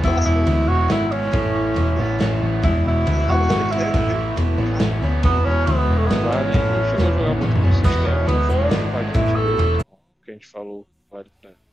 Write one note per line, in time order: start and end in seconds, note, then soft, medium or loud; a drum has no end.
0.00 0.23 E1 medium
0.00 0.47 E2 medium
0.00 0.46 E3 medium
0.00 0.68 B3 medium
0.00 kick loud
0.00 ride medium
0.04 0.47 B2 medium
0.04 0.45 E3 medium
0.04 0.45 G#3 medium
0.04 0.46 B3 medium
0.04 0.48 E4 medium
0.04 0.25 E4 medium
0.25 0.44 E1 medium
0.25 1.33 B2 medium
0.25 0.70 E4 loud
0.46 0.66 D2 medium
0.46 0.88 E3 medium
0.46 0.88 G#3 medium
0.46 0.90 B3 medium
0.46 0.91 E4 medium
0.46 ride medium
0.68 0.87 E1 medium
0.68 1.11 G#3 medium
0.68 0.90 F#4 loud
0.88 1.28 G#1 medium
0.88 1.31 E3 medium
0.88 1.32 G#3 medium
0.88 1.32 B3 medium
0.88 1.33 E4 medium
0.88 1.14 E4 medium
0.88 snare medium
0.88 ride medium
1.12 1.34 G#3 medium
1.12 2.42 C#4 medium
1.12 ride medium
1.31 1.72 A1 medium
1.31 1.76 A2 medium
1.31 1.74 E3 medium
1.31 1.75 B3 medium
1.31 1.75 C#4 medium
1.31 1.76 E4 medium
1.31 kick loud
1.31 ride medium
1.55 1.77 E3 medium
1.74 1.96 E1 medium
1.74 2.18 E3 medium
1.74 2.19 B3 medium
1.74 2.19 C#4 medium
1.74 2.20 E4 medium
1.74 ride soft
1.98 2.18 A1 medium
1.98 2.42 B3 medium
2.19 2.39 A1 medium
2.19 2.63 E3 medium
2.19 2.63 B3 medium
2.19 2.63 C#4 medium
2.19 2.64 E4 medium
2.19 snare medium
2.19 ride medium
2.42 2.61 A1 medium
2.42 3.28 B3 medium
2.62 2.83 E1 medium
2.62 3.06 E2 medium
2.62 3.06 B2 medium
2.62 3.05 E3 medium
2.62 3.05 G#3 medium
2.62 3.07 B3 medium
2.62 2.84 E4 medium
2.62 3.08 E4 medium
2.62 kick loud
2.62 ride medium
2.85 3.04 E1 medium
2.85 3.93 B2 medium
2.85 3.31 E4 medium
3.06 3.26 D2 medium
3.06 3.28 E3 medium
3.06 3.28 G#3 medium
3.06 3.28 B3 medium
3.06 3.27 E4 medium
3.06 ride medium
3.28 3.47 E1 medium
3.28 3.49 E3 soft
3.28 3.51 G#3 soft
3.28 3.50 B3 soft
3.28 3.50 E4 soft
3.28 3.73 F#4 loud
3.50 3.88 G#1 medium
3.50 3.72 E3 medium
3.50 3.73 G#3 medium
3.50 3.72 B3 medium
3.50 3.71 E4 medium
3.50 snare medium
3.50 ride medium
3.72 3.93 E3 soft
3.72 3.94 G#3 soft
3.72 3.94 B3 soft
3.72 4.37 E4 medium
3.72 3.94 E4 medium
3.72 ride medium
3.94 4.32 A1 medium
3.94 4.37 A2 medium
3.94 4.36 E3 medium
3.94 4.37 B3 medium
3.94 4.37 C#4 medium
3.94 4.39 E4 medium
3.94 kick loud
3.94 ride medium
4.15 4.36 E3 medium
4.36 4.56 E1 medium
4.36 4.58 E3 medium
4.36 4.58 B3 medium
4.36 4.57 C#4 medium
4.36 4.56 E4 medium
4.36 ride medium
4.58 4.77 A1 medium
4.58 4.79 B3 soft
4.58 4.80 C#4 soft
4.58 4.80 E4 medium
4.79 4.99 A1 medium
4.79 5.01 E3 medium
4.79 5.02 B3 medium
4.79 5.01 C#4 medium
4.79 5.01 E4 medium
4.79 snare medium
4.79 ride medium
5.01 5.21 D2 medium
5.01 5.23 B3 soft
5.01 5.24 C#4 medium
5.01 5.23 E4 medium
5.23 5.43 E1 medium
5.23 5.67 E2 medium
5.23 5.67 B2 medium
5.23 5.66 E3 medium
5.23 5.66 G#3 medium
5.23 5.67 B3 medium
5.23 5.46 B3 medium
5.23 5.68 E4 medium
5.23 kick loud
5.23 ride medium
5.45 5.64 E1 medium
5.45 6.53 B2 medium
5.45 5.67 C#4 loud
5.66 5.86 D2 medium
5.66 6.09 E3 medium
5.66 6.09 G#3 medium
5.66 5.99 B3 medium
5.66 6.10 B3 medium
5.66 6.10 E4 medium
5.66 ride medium
5.88 6.08 E1 medium
5.88 6.31 G#3 medium
5.97 6.08 A3 medium
6.06 6.31 E3 medium
6.06 6.31 G#3 medium
6.06 6.30 B3 medium
6.10 6.49 G#1 medium
6.10 6.31 B3 medium
6.10 6.30 E4 medium
6.10 snare medium
6.10 ride medium
6.29 6.53 G#3 soft
6.29 6.52 B3 soft
6.29 7.39 C#4 medium
6.29 6.53 E4 soft
6.29 ride soft
6.33 6.52 E3 soft
6.52 6.92 A1 medium
6.52 6.96 A2 medium
6.52 6.95 E3 medium
6.52 6.97 B3 medium
6.52 6.97 C#4 medium
6.52 6.97 E4 medium
6.52 kick loud
6.52 ride medium
6.76 6.96 E3 medium
6.97 7.17 E1 medium
6.97 7.40 E3 medium
6.97 7.41 B3 medium
6.97 7.41 C#4 medium
6.97 7.42 E4 medium
6.97 snare medium
7.18 7.38 A1 medium
7.18 7.61 B3 medium
7.27 high tom medium
7.40 7.59 A1 medium
7.40 7.63 E3 medium
7.40 7.63 B3 medium
7.40 7.63 C#4 medium
7.40 7.61 E4 medium
7.40 mid tom medium
7.55 mid tom medium
7.62 7.81 F#1 medium
7.62 7.84 B3 soft
7.62 7.85 C#4 soft
7.62 7.84 E4 medium
7.70 floor tom medium
7.84 8.03 E1 medium
7.84 8.27 E2 medium
7.84 8.28 B2 medium
7.84 8.27 E3 medium
7.84 8.27 G#3 medium
7.84 8.08 B3 medium
7.84 8.28 B3 medium
7.84 8.29 E4 medium
7.84 kick loud
7.84 crash medium
7.84 shaker medium
7.95 shaker soft
8.05 8.25 E1 medium
8.05 9.14 B2 medium
8.05 8.29 C#4 medium
8.17 shaker soft
8.27 8.46 D2 medium
8.27 8.69 E3 medium
8.27 8.69 G#3 medium
8.27 8.51 B3 medium
8.27 8.70 B3 medium
8.27 8.71 E4 medium
8.27 ride medium
8.49 8.68 E1 medium
8.49 8.93 G#3 medium
8.49 8.93 D4 medium
8.49 shaker medium
8.69 9.09 G#1 medium
8.69 9.14 E3 soft
8.69 9.14 G#3 medium
8.69 9.15 B3 medium
8.69 9.15 E4 medium
8.69 snare medium
8.69 ride medium
8.94 9.15 G#3 medium
9.14 9.53 A1 medium
9.14 9.57 A2 medium
9.14 9.57 E3 medium
9.14 9.58 B3 medium
9.14 9.58 C#4 medium
9.14 9.38 E4 medium
9.14 9.59 E4 medium
9.14 kick loud
9.14 ride medium
9.14 shaker medium
9.26 shaker soft
9.36 9.58 E3 medium
9.36 9.79 A4 loud
9.47 shaker soft
9.57 9.77 E1 medium
9.57 9.79 E3 medium
9.57 9.79 B3 medium
9.57 9.78 C#4 medium
9.57 9.77 E4 medium
9.57 ride medium
9.78 9.83 A1 medium
9.78 9.83 C#4 soft
9.78 9.83 E4 soft
9.78 shaker medium